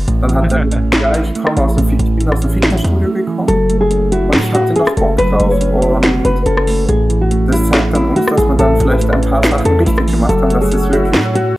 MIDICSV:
0, 0, Header, 1, 6, 480
1, 0, Start_track
1, 0, Key_signature, 3, "minor"
1, 0, Tempo, 425532
1, 88, Time_signature, 4, 2, 24, 8
1, 13044, End_track
2, 0, Start_track
2, 0, Title_t, "Analog synth pad"
2, 0, Program_c, 0, 89
2, 11605, Note_on_c, 0, 78, 73
2, 11606, Note_on_c, 0, 73, 79
2, 11606, Note_on_c, 0, 88, 83
2, 13044, Note_off_c, 0, 73, 0
2, 13044, Note_off_c, 0, 78, 0
2, 13044, Note_off_c, 0, 88, 0
2, 13044, End_track
3, 0, Start_track
3, 0, Title_t, "Nylon-string guitar"
3, 0, Program_c, 1, 24
3, 3925, Note_on_c, 1, 69, 96
3, 4272, Note_off_c, 1, 69, 0
3, 4294, Note_on_c, 1, 68, 86
3, 4626, Note_off_c, 1, 68, 0
3, 4646, Note_on_c, 1, 66, 80
3, 4859, Note_off_c, 1, 66, 0
3, 5128, Note_on_c, 1, 66, 103
3, 5339, Note_off_c, 1, 66, 0
3, 5369, Note_on_c, 1, 68, 86
3, 5580, Note_off_c, 1, 68, 0
3, 5609, Note_on_c, 1, 69, 73
3, 5820, Note_off_c, 1, 69, 0
3, 5845, Note_on_c, 1, 71, 119
3, 6192, Note_off_c, 1, 71, 0
3, 6219, Note_on_c, 1, 73, 77
3, 6775, Note_off_c, 1, 73, 0
3, 7048, Note_on_c, 1, 71, 89
3, 7259, Note_off_c, 1, 71, 0
3, 7286, Note_on_c, 1, 69, 87
3, 7738, Note_off_c, 1, 69, 0
3, 7768, Note_on_c, 1, 68, 97
3, 8113, Note_off_c, 1, 68, 0
3, 8137, Note_on_c, 1, 66, 73
3, 8468, Note_off_c, 1, 66, 0
3, 8487, Note_on_c, 1, 64, 83
3, 8699, Note_off_c, 1, 64, 0
3, 8970, Note_on_c, 1, 64, 92
3, 9180, Note_off_c, 1, 64, 0
3, 9205, Note_on_c, 1, 66, 92
3, 9418, Note_off_c, 1, 66, 0
3, 9449, Note_on_c, 1, 68, 83
3, 9660, Note_off_c, 1, 68, 0
3, 9690, Note_on_c, 1, 69, 105
3, 10034, Note_off_c, 1, 69, 0
3, 10051, Note_on_c, 1, 71, 78
3, 10610, Note_off_c, 1, 71, 0
3, 10888, Note_on_c, 1, 69, 80
3, 11100, Note_off_c, 1, 69, 0
3, 11128, Note_on_c, 1, 64, 84
3, 11579, Note_off_c, 1, 64, 0
3, 11607, Note_on_c, 1, 69, 99
3, 11952, Note_off_c, 1, 69, 0
3, 11973, Note_on_c, 1, 68, 88
3, 12306, Note_off_c, 1, 68, 0
3, 12325, Note_on_c, 1, 66, 78
3, 12538, Note_off_c, 1, 66, 0
3, 12806, Note_on_c, 1, 66, 105
3, 13019, Note_off_c, 1, 66, 0
3, 13044, End_track
4, 0, Start_track
4, 0, Title_t, "Clean electric guitar"
4, 0, Program_c, 2, 27
4, 88, Note_on_c, 2, 45, 90
4, 327, Note_on_c, 2, 52, 70
4, 570, Note_on_c, 2, 57, 81
4, 806, Note_on_c, 2, 61, 93
4, 1047, Note_on_c, 2, 64, 87
4, 1288, Note_off_c, 2, 45, 0
4, 1515, Note_off_c, 2, 57, 0
4, 1528, Note_off_c, 2, 52, 0
4, 1529, Note_on_c, 2, 57, 88
4, 1769, Note_on_c, 2, 52, 80
4, 2007, Note_off_c, 2, 61, 0
4, 2008, Note_on_c, 2, 45, 101
4, 2234, Note_off_c, 2, 52, 0
4, 2247, Note_off_c, 2, 64, 0
4, 2248, Note_on_c, 2, 52, 76
4, 2474, Note_off_c, 2, 57, 0
4, 2488, Note_on_c, 2, 57, 75
4, 2728, Note_on_c, 2, 61, 104
4, 2969, Note_on_c, 2, 64, 85
4, 3208, Note_off_c, 2, 45, 0
4, 3434, Note_off_c, 2, 57, 0
4, 3447, Note_on_c, 2, 57, 90
4, 3448, Note_off_c, 2, 52, 0
4, 3690, Note_on_c, 2, 52, 84
4, 3921, Note_off_c, 2, 52, 0
4, 3926, Note_on_c, 2, 54, 97
4, 3927, Note_off_c, 2, 57, 0
4, 3928, Note_off_c, 2, 61, 0
4, 3929, Note_off_c, 2, 64, 0
4, 4171, Note_on_c, 2, 57, 80
4, 4407, Note_on_c, 2, 61, 73
4, 4650, Note_on_c, 2, 64, 102
4, 4884, Note_off_c, 2, 64, 0
4, 4889, Note_on_c, 2, 66, 88
4, 5127, Note_off_c, 2, 54, 0
4, 5355, Note_off_c, 2, 61, 0
4, 5368, Note_on_c, 2, 61, 90
4, 5369, Note_off_c, 2, 57, 0
4, 5609, Note_on_c, 2, 57, 73
4, 5849, Note_on_c, 2, 54, 92
4, 6075, Note_off_c, 2, 57, 0
4, 6088, Note_off_c, 2, 66, 0
4, 6088, Note_on_c, 2, 57, 77
4, 6314, Note_off_c, 2, 61, 0
4, 6328, Note_on_c, 2, 61, 87
4, 6568, Note_on_c, 2, 64, 103
4, 6804, Note_off_c, 2, 64, 0
4, 6809, Note_on_c, 2, 66, 86
4, 7048, Note_off_c, 2, 54, 0
4, 7274, Note_off_c, 2, 61, 0
4, 7288, Note_off_c, 2, 57, 0
4, 7288, Note_on_c, 2, 61, 89
4, 7525, Note_on_c, 2, 57, 82
4, 7766, Note_on_c, 2, 45, 91
4, 7767, Note_off_c, 2, 57, 0
4, 7768, Note_off_c, 2, 61, 0
4, 7768, Note_off_c, 2, 66, 0
4, 8007, Note_on_c, 2, 52, 74
4, 8249, Note_on_c, 2, 57, 80
4, 8487, Note_on_c, 2, 61, 96
4, 8726, Note_on_c, 2, 64, 89
4, 8967, Note_off_c, 2, 45, 0
4, 9195, Note_off_c, 2, 57, 0
4, 9207, Note_off_c, 2, 52, 0
4, 9208, Note_on_c, 2, 57, 93
4, 9448, Note_on_c, 2, 52, 80
4, 9687, Note_off_c, 2, 61, 0
4, 9688, Note_on_c, 2, 45, 99
4, 9913, Note_off_c, 2, 52, 0
4, 9927, Note_off_c, 2, 64, 0
4, 9927, Note_on_c, 2, 52, 78
4, 10153, Note_off_c, 2, 57, 0
4, 10166, Note_on_c, 2, 57, 76
4, 10407, Note_on_c, 2, 61, 107
4, 10648, Note_on_c, 2, 64, 87
4, 10888, Note_off_c, 2, 45, 0
4, 11113, Note_off_c, 2, 57, 0
4, 11126, Note_on_c, 2, 57, 93
4, 11127, Note_off_c, 2, 52, 0
4, 11367, Note_on_c, 2, 52, 84
4, 11599, Note_off_c, 2, 52, 0
4, 11604, Note_on_c, 2, 54, 96
4, 11607, Note_off_c, 2, 57, 0
4, 11607, Note_off_c, 2, 61, 0
4, 11608, Note_off_c, 2, 64, 0
4, 11851, Note_on_c, 2, 57, 77
4, 12088, Note_on_c, 2, 61, 75
4, 12328, Note_on_c, 2, 64, 101
4, 12564, Note_off_c, 2, 64, 0
4, 12568, Note_on_c, 2, 66, 89
4, 12806, Note_off_c, 2, 54, 0
4, 13034, Note_off_c, 2, 61, 0
4, 13044, Note_off_c, 2, 57, 0
4, 13044, Note_off_c, 2, 66, 0
4, 13044, End_track
5, 0, Start_track
5, 0, Title_t, "808-style bass"
5, 0, Program_c, 3, 38
5, 87, Note_on_c, 3, 33, 117
5, 1483, Note_off_c, 3, 33, 0
5, 1768, Note_on_c, 3, 33, 105
5, 1998, Note_off_c, 3, 33, 0
5, 2008, Note_on_c, 3, 33, 115
5, 2238, Note_off_c, 3, 33, 0
5, 2248, Note_on_c, 3, 33, 98
5, 3170, Note_off_c, 3, 33, 0
5, 3208, Note_on_c, 3, 40, 102
5, 3438, Note_off_c, 3, 40, 0
5, 3929, Note_on_c, 3, 30, 114
5, 4889, Note_on_c, 3, 45, 99
5, 4906, Note_off_c, 3, 30, 0
5, 5344, Note_off_c, 3, 45, 0
5, 5608, Note_on_c, 3, 30, 106
5, 5839, Note_off_c, 3, 30, 0
5, 5849, Note_on_c, 3, 30, 116
5, 6079, Note_off_c, 3, 30, 0
5, 6088, Note_on_c, 3, 30, 102
5, 7010, Note_off_c, 3, 30, 0
5, 7048, Note_on_c, 3, 30, 106
5, 7278, Note_off_c, 3, 30, 0
5, 7288, Note_on_c, 3, 30, 112
5, 7749, Note_off_c, 3, 30, 0
5, 7769, Note_on_c, 3, 33, 115
5, 9163, Note_off_c, 3, 33, 0
5, 9448, Note_on_c, 3, 33, 111
5, 9679, Note_off_c, 3, 33, 0
5, 9688, Note_on_c, 3, 33, 116
5, 9919, Note_off_c, 3, 33, 0
5, 9928, Note_on_c, 3, 33, 100
5, 10850, Note_off_c, 3, 33, 0
5, 10888, Note_on_c, 3, 40, 107
5, 11118, Note_off_c, 3, 40, 0
5, 11127, Note_on_c, 3, 33, 109
5, 11588, Note_off_c, 3, 33, 0
5, 11608, Note_on_c, 3, 30, 108
5, 12568, Note_on_c, 3, 45, 101
5, 12585, Note_off_c, 3, 30, 0
5, 13024, Note_off_c, 3, 45, 0
5, 13044, End_track
6, 0, Start_track
6, 0, Title_t, "Drums"
6, 87, Note_on_c, 9, 42, 81
6, 200, Note_off_c, 9, 42, 0
6, 327, Note_on_c, 9, 42, 74
6, 440, Note_off_c, 9, 42, 0
6, 566, Note_on_c, 9, 42, 89
6, 679, Note_off_c, 9, 42, 0
6, 806, Note_on_c, 9, 42, 84
6, 918, Note_off_c, 9, 42, 0
6, 1039, Note_on_c, 9, 26, 86
6, 1046, Note_on_c, 9, 38, 116
6, 1047, Note_on_c, 9, 42, 73
6, 1152, Note_off_c, 9, 26, 0
6, 1159, Note_off_c, 9, 38, 0
6, 1160, Note_off_c, 9, 42, 0
6, 1287, Note_on_c, 9, 42, 99
6, 1400, Note_off_c, 9, 42, 0
6, 1525, Note_on_c, 9, 42, 70
6, 1638, Note_off_c, 9, 42, 0
6, 1655, Note_on_c, 9, 37, 98
6, 1767, Note_off_c, 9, 37, 0
6, 1767, Note_on_c, 9, 42, 84
6, 1880, Note_off_c, 9, 42, 0
6, 2009, Note_on_c, 9, 42, 82
6, 2122, Note_off_c, 9, 42, 0
6, 2249, Note_on_c, 9, 42, 74
6, 2362, Note_off_c, 9, 42, 0
6, 2487, Note_on_c, 9, 42, 91
6, 2600, Note_off_c, 9, 42, 0
6, 2616, Note_on_c, 9, 37, 72
6, 2728, Note_on_c, 9, 42, 82
6, 2729, Note_off_c, 9, 37, 0
6, 2841, Note_off_c, 9, 42, 0
6, 2960, Note_on_c, 9, 26, 88
6, 2968, Note_on_c, 9, 38, 112
6, 2968, Note_on_c, 9, 42, 65
6, 3049, Note_off_c, 9, 42, 0
6, 3049, Note_on_c, 9, 42, 65
6, 3073, Note_off_c, 9, 26, 0
6, 3080, Note_off_c, 9, 38, 0
6, 3129, Note_off_c, 9, 42, 0
6, 3129, Note_on_c, 9, 42, 62
6, 3209, Note_off_c, 9, 42, 0
6, 3209, Note_on_c, 9, 42, 95
6, 3321, Note_off_c, 9, 42, 0
6, 3929, Note_on_c, 9, 42, 84
6, 4042, Note_off_c, 9, 42, 0
6, 4169, Note_on_c, 9, 42, 77
6, 4282, Note_off_c, 9, 42, 0
6, 4407, Note_on_c, 9, 42, 89
6, 4520, Note_off_c, 9, 42, 0
6, 4648, Note_on_c, 9, 42, 84
6, 4761, Note_off_c, 9, 42, 0
6, 4880, Note_on_c, 9, 26, 91
6, 4887, Note_on_c, 9, 38, 114
6, 4889, Note_on_c, 9, 42, 75
6, 4993, Note_off_c, 9, 26, 0
6, 5000, Note_off_c, 9, 38, 0
6, 5001, Note_off_c, 9, 42, 0
6, 5128, Note_on_c, 9, 42, 101
6, 5241, Note_off_c, 9, 42, 0
6, 5365, Note_on_c, 9, 42, 71
6, 5478, Note_off_c, 9, 42, 0
6, 5494, Note_on_c, 9, 37, 104
6, 5607, Note_off_c, 9, 37, 0
6, 5607, Note_on_c, 9, 42, 80
6, 5720, Note_off_c, 9, 42, 0
6, 5848, Note_on_c, 9, 42, 88
6, 5961, Note_off_c, 9, 42, 0
6, 6087, Note_on_c, 9, 42, 77
6, 6200, Note_off_c, 9, 42, 0
6, 6327, Note_on_c, 9, 42, 91
6, 6440, Note_off_c, 9, 42, 0
6, 6567, Note_on_c, 9, 42, 86
6, 6680, Note_off_c, 9, 42, 0
6, 6800, Note_on_c, 9, 26, 92
6, 6807, Note_on_c, 9, 38, 116
6, 6808, Note_on_c, 9, 42, 72
6, 6912, Note_off_c, 9, 26, 0
6, 6920, Note_off_c, 9, 38, 0
6, 6921, Note_off_c, 9, 42, 0
6, 7048, Note_on_c, 9, 42, 100
6, 7161, Note_off_c, 9, 42, 0
6, 7286, Note_on_c, 9, 42, 71
6, 7398, Note_off_c, 9, 42, 0
6, 7415, Note_on_c, 9, 37, 101
6, 7527, Note_on_c, 9, 46, 91
6, 7528, Note_off_c, 9, 37, 0
6, 7640, Note_off_c, 9, 46, 0
6, 7768, Note_on_c, 9, 42, 84
6, 7880, Note_off_c, 9, 42, 0
6, 8007, Note_on_c, 9, 42, 79
6, 8120, Note_off_c, 9, 42, 0
6, 8246, Note_on_c, 9, 42, 92
6, 8359, Note_off_c, 9, 42, 0
6, 8488, Note_on_c, 9, 42, 86
6, 8600, Note_off_c, 9, 42, 0
6, 8720, Note_on_c, 9, 26, 90
6, 8727, Note_on_c, 9, 38, 109
6, 8729, Note_on_c, 9, 42, 74
6, 8833, Note_off_c, 9, 26, 0
6, 8840, Note_off_c, 9, 38, 0
6, 8841, Note_off_c, 9, 42, 0
6, 8969, Note_on_c, 9, 42, 98
6, 9082, Note_off_c, 9, 42, 0
6, 9206, Note_on_c, 9, 42, 74
6, 9319, Note_off_c, 9, 42, 0
6, 9335, Note_on_c, 9, 37, 101
6, 9446, Note_on_c, 9, 42, 82
6, 9448, Note_off_c, 9, 37, 0
6, 9559, Note_off_c, 9, 42, 0
6, 9688, Note_on_c, 9, 42, 84
6, 9801, Note_off_c, 9, 42, 0
6, 9929, Note_on_c, 9, 42, 78
6, 10041, Note_off_c, 9, 42, 0
6, 10167, Note_on_c, 9, 42, 95
6, 10280, Note_off_c, 9, 42, 0
6, 10296, Note_on_c, 9, 37, 72
6, 10408, Note_on_c, 9, 42, 88
6, 10409, Note_off_c, 9, 37, 0
6, 10521, Note_off_c, 9, 42, 0
6, 10640, Note_on_c, 9, 26, 93
6, 10647, Note_on_c, 9, 38, 116
6, 10647, Note_on_c, 9, 42, 62
6, 10728, Note_off_c, 9, 42, 0
6, 10728, Note_on_c, 9, 42, 64
6, 10752, Note_off_c, 9, 26, 0
6, 10760, Note_off_c, 9, 38, 0
6, 10808, Note_off_c, 9, 42, 0
6, 10808, Note_on_c, 9, 42, 61
6, 10888, Note_off_c, 9, 42, 0
6, 10888, Note_on_c, 9, 42, 100
6, 11001, Note_off_c, 9, 42, 0
6, 11126, Note_on_c, 9, 42, 72
6, 11239, Note_off_c, 9, 42, 0
6, 11255, Note_on_c, 9, 37, 100
6, 11366, Note_on_c, 9, 46, 89
6, 11367, Note_off_c, 9, 37, 0
6, 11479, Note_off_c, 9, 46, 0
6, 11608, Note_on_c, 9, 42, 81
6, 11721, Note_off_c, 9, 42, 0
6, 11848, Note_on_c, 9, 42, 74
6, 11960, Note_off_c, 9, 42, 0
6, 12087, Note_on_c, 9, 42, 96
6, 12200, Note_off_c, 9, 42, 0
6, 12328, Note_on_c, 9, 42, 85
6, 12441, Note_off_c, 9, 42, 0
6, 12560, Note_on_c, 9, 26, 91
6, 12568, Note_on_c, 9, 38, 113
6, 12569, Note_on_c, 9, 42, 76
6, 12673, Note_off_c, 9, 26, 0
6, 12680, Note_off_c, 9, 38, 0
6, 12682, Note_off_c, 9, 42, 0
6, 12808, Note_on_c, 9, 42, 100
6, 12921, Note_off_c, 9, 42, 0
6, 13044, End_track
0, 0, End_of_file